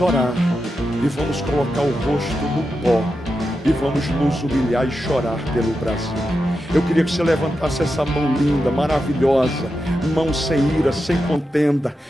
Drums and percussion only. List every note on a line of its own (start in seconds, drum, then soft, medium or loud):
0.09 kick loud
0.09 ride loud
0.37 ride medium
0.64 snare loud
0.64 ride loud
0.78 kick loud
0.92 ride medium
1.19 kick loud
1.19 ride medium
1.47 kick loud
1.47 ride medium
1.75 snare loud
1.75 ride loud
2.02 kick loud
2.02 ride medium
2.30 kick loud
2.30 snare loud
2.30 floor tom medium
2.30 crash loud
2.58 floor tom medium
2.85 snare loud
2.85 floor tom medium
3.12 floor tom medium
3.26 kick loud
3.40 snare loud
3.40 floor tom medium
3.68 kick loud
3.68 floor tom medium
3.95 snare loud
3.95 floor tom medium
4.09 kick loud
4.23 floor tom medium
4.51 kick loud
4.51 snare loud
4.51 floor tom medium
4.79 floor tom medium
5.06 snare loud
5.06 floor tom medium
5.33 floor tom medium
5.47 kick loud
5.61 snare loud
5.61 floor tom medium
5.88 kick loud
5.88 floor tom medium
6.16 snare loud
6.16 floor tom medium
6.29 kick loud
6.43 floor tom medium
6.70 kick loud
6.70 snare loud
6.70 floor tom medium
6.98 floor tom medium
7.26 snare loud
7.26 floor tom medium
7.54 floor tom medium
7.67 kick loud
7.81 snare loud
7.81 floor tom medium
8.08 kick loud
8.08 floor tom medium
8.35 snare loud
8.35 floor tom medium
8.49 kick loud
8.62 floor tom medium
8.90 kick loud
8.90 snare loud
8.90 floor tom medium
9.18 floor tom medium
9.46 snare loud
9.46 floor tom medium
9.73 floor tom medium
9.87 kick loud
10.01 snare loud
10.01 floor tom medium
10.29 kick loud
10.29 floor tom medium
10.57 snare loud
10.57 floor tom medium
10.70 kick loud
10.85 floor tom medium
11.11 kick loud
11.11 snare loud
11.11 floor tom medium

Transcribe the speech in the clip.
orar e vamos colocar o rosto no pó e vamos nos humilhar e chorar pelo Brasil. Eu queria que você levantasse essa mão linda, maravilhosa, mão sem ira, sem contenda,